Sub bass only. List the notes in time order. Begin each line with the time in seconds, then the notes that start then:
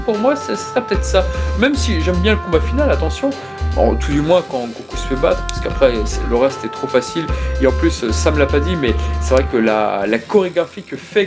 0.95 C2
1.36 D2
1.76 D#2
2.15 D#2
2.54 D2
3.60 D#2
3.74 C2
4.93 F1
5.32 F1
5.71 F1
5.98 A1
6.11 A1
7.29 C2
7.69 D2
8.09 D#2
8.49 D#2
8.88 D2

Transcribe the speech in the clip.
Pour moi, ce serait peut-être ça. Même si j'aime bien le combat final, attention, tout du moins quand Goku se fait battre, parce qu'après le reste est trop facile. Et en plus, Sam l'a pas dit, mais c'est vrai que la, chorégraphie que fait